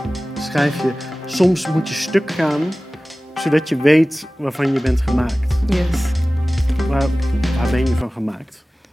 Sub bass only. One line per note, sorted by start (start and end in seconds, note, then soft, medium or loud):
1.43 2.28 C2 medium
2.29 2.92 D#2 loud
2.94 3.15 C2 medium
4.86 6.13 C2 medium
6.15 6.56 D#2 loud
6.58 7.85 C2 medium
7.86 8.01 D#2 loud